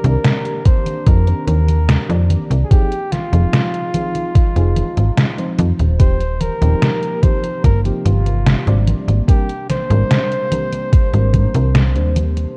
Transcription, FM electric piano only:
0.03 D#3 C4 D4 A#4
0.65 D#3 C4 D4 A#4
1.27 D#3 C4 D4 A#4
2.08 D#3 C4 D4 D5
2.70 F3 C4 D#4 G#4
3.32 F3 C4 D#4 G#4
3.94 F3 C4 D#4 G#4
4.55 F3 C4 D#4 G#4
5.37 F3 C4 D#4 C5
5.99 F3 C4 D#4 G4
6.61 F3 C4 D#4 G4
7.22 F3 C4 D#4 G4
7.84 F3 C4 D#4 G4
8.66 G3 C4 D4 D5
9.28 G3 C4 D4 A#4
9.90 G3 C4 D4 A#4
10.51 G3 C4 D4 A#4
11.13 G3 C4 D4 A#4
11.54 G3 C4 D4 A#4
11.96 G3 C4 D4 C5

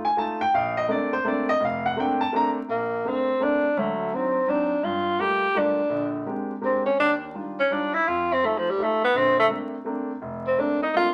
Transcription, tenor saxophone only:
2.70 A#3
3.09 C4
3.43 D4
3.78 A3
4.14 C4
4.49 D4
4.84 F4
5.20 G4
5.58 D4
6.65 C4
6.86 C#4
7.00 D4
7.60 C#4
7.73 D4
7.94 E4
8.08 F4
8.33 C4
8.45 A3
8.58 F3
8.70 G3
8.83 A3
9.04 B3
9.17 C4
9.39 A3
10.47 C4
10.59 D4
10.82 D#4
10.97 F4

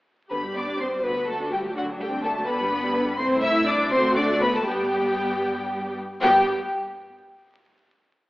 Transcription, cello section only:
0.31 B3
0.55 D4
0.80 C4
1.04 B3
1.28 A3
1.53 G3
1.76 F#3
2.01 G3
2.25 A3
2.48 B3
3.19 C4
3.43 E4
3.67 D4
3.92 C4
4.17 D4
4.42 B3
4.55 A3
4.67 G3
6.22 G3

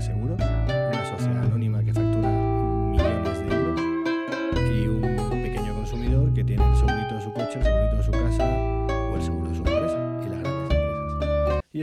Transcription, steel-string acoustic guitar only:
Already playing: A2 D4 F#4
0.40 D4
0.67 C3
1.18 B2
1.45 A2
1.96 E4
2.22 E3 G4
2.98 A2
3.51 E4
3.76 E3
4.28 C#4
4.52 E3
5.03 F#4
5.18 G#4
5.31 B3 F#4
5.57 G#4
6.09 B2
6.60 G#4
6.85 B3
7.35 D4
7.63 A2
8.13 E4
8.39 E3 G4
9.17 A2
9.65 E4
9.93 B2
10.44 C#3
10.70 D3
11.20 D4
11.46 F#3 F#4

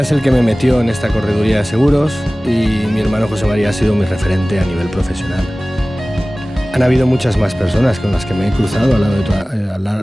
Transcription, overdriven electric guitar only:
Already playing: F3 G#3 C#4 F4
0.13 G#3 C#4 F4
0.32 F3 G#3 C#4 F4
0.70 F3 G#3 C#4 F4
0.90 G#3 C#4 F4
1.10 F3 G#3 C#4 F4
1.48 F3 G#3 C#4 F4
1.68 G#3 C#4 F4
1.87 F3 G#3 C#4 F4
2.27 F3 G#3 C#4 F4
2.45 G#3 C#4 F4
2.65 F#2 C#3 F#3 A#3 C#4 F#4
3.05 F#3 A#3 C#4 F#4
3.24 F#3 A#3 C#4 F#4
3.43 F#2 C#3 F#3 A#3 C#4 F#4
3.82 F#3 A#3 C#4 F#4
4.01 F#3 A#3 C#4 F#4
4.21 F#2 C#3 F#3 A#3 C#4 F#4
4.60 F#3 A#3 C#4 F#4
4.80 F#3 A#3 C#4 F#4
5.00 F#2 C#3 F#3 A#3 C#4 F#4
5.40 F#3 A#3 C#4 F#4
5.58 F#3 A#3 C#4 F#4
5.78 F3 G#3 C#4 F4
6.17 F3 G#3 C#4 F4
6.37 G#3 C#4 F4
6.56 F3 G#3 C#4 F4
6.94 F3 G#3 C#4 F4
7.15 G#3 C#4 F4
7.35 F3 G#3 C#4 F4
7.74 F3 G#3 C#4 F4
7.93 G#3 C#4 F4
8.13 F3 G#3 C#4 F4
8.52 F3 G#3 C#4 F4
8.71 G#3 C#4 F4
8.89 C#3 F#3 G#3 C#4 F#4
9.10 G#3 C#4 F#4
9.30 C#3 F#3 G#3 C#4 F#4

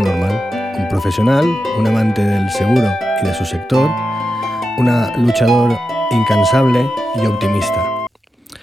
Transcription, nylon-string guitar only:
0.05 G2 B4
0.29 G3 C5
0.52 B3 D5
0.76 G4
1.20 G3
1.42 B3 B4
1.65 G4 C5
1.85 D3 B4
2.09 G3
2.32 B3
2.54 G4 C5
2.76 D5
3.01 G3 E5
3.25 B3 D5
3.51 G4
3.74 A2 A5
3.97 E3
4.20 C4
4.42 E4 G5
4.62 F#5
4.85 E3
5.06 C4
5.28 E4 E5
5.47 G#2 G#5
5.70 E3 F#5
5.89 D4 E5
6.12 E4 F#5
6.31 E5
6.53 E3 D5
6.74 D4 C5
6.97 E4 D5
7.18 A2 C5
7.41 G3 D5
7.61 C4 E5
7.84 G4

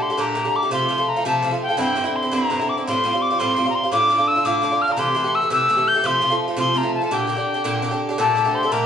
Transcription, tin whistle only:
0.02 C6
0.21 A#5
0.56 D6
0.73 C6
1.09 A#5
1.27 A5
1.62 G5
1.80 G5
2.16 C6
2.34 A#5
2.69 D6
2.87 C6
3.22 D6
3.39 C6
3.70 A#5
3.75 C6
3.92 D6
4.28 E6
4.46 D6
4.82 F6
4.92 A#5
4.99 C6
5.35 E6
5.52 E6
5.88 G6
6.06 C6
6.59 C6
6.78 A#5
6.94 A5
7.05 A5
7.14 G5
8.20 A5
8.55 C6
8.72 A#5

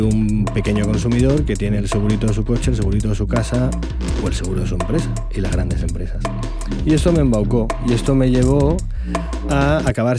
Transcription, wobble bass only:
Already playing: D#1
0.07 D1
0.29 D#1
0.65 A#1
1.19 D#1
1.92 D#1
2.46 D#1
2.96 D1
3.18 A#1
4.08 D#1
4.80 D#1
5.35 D#1
6.07 D#1
6.97 D#1
7.70 D#1
8.24 D#1
8.74 D1
8.96 A#1
9.87 D#1

